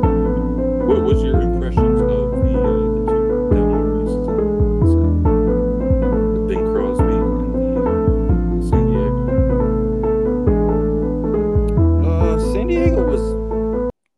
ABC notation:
X:1
M:4/4
L:1/16
Q:1/4=138
K:Am
V:1 name="Grand piano"
[A,A]2 [B,B]3 [Cc]2 [B,B] [A,A]4 [F,F]2 z2 | [A,A]2 [B,B]3 [Cc]2 [B,B] [A,A]4 [A,A]2 [B,B]2 | [^G,^G]2 [A,A]3 [B,B]2 [A,A] [G,G]4 [E,E]2 z2 | [A,A]2 [B,B]3 [Cc]2 [B,B] [A,A]4 [A,A]2 [B,B]2 |
[A,A]2 [B,B]3 [Cc]2 [B,B] [A,A]4 [F,F]2 z2 | [A,A]2 [B,B]3 [Cc]2 [B,B] [A,A]4 [A,A]2 [B,B]2 | [^G,^G]2 [A,A]3 [B,B]2 [A,A] [G,G]4 [E,E]2 z2 | [A,A]2 [B,B]3 [Cc]2 [B,B] [A,A]4 [A,A]2 [B,B]2 |]
V:2 name="Synth keys"
[F,CD]2 z [F,CD]3 z [F,CD]4 z3 [F,CF] z | [C,A,B,]2 z [C,A,B,]3 z [C,A,D]4- [C,A,D] z4 | [E,^G,D]2 z [E,G,D]3 z [E,G,D]4 z3 [E,G,D] z | [F,A,D]2 z [F,A,D]3 z [F,A,D]4- [F,A,D] z4 |
[F,CD]2 z [F,CD]3 z [F,CD]4 z3 [F,CF] z | [C,A,B,]2 z [C,A,B,]3 z [C,A,D]4- [C,A,D] z4 | [E,^G,D]2 z [E,G,D]3 z [E,G,D]4 z3 [E,G,D] z | z16 |]
V:3 name="808-style bass" clef=bass
A,,,8 E,, A,,, A,,,2 A,,,4 | A,,,6 A,,,8- A,,,2 | A,,,8 B,,, A,,, A,,,2 E,,4 | A,,,6 A,,,8- A,,,2 |
A,,,8 E,, A,,, A,,,2 A,,,4 | A,,,6 A,,,8- A,,,2 | A,,,8 B,,, A,,, A,,,2 E,,4 | A,,,6 A,,,8- A,,,2 |]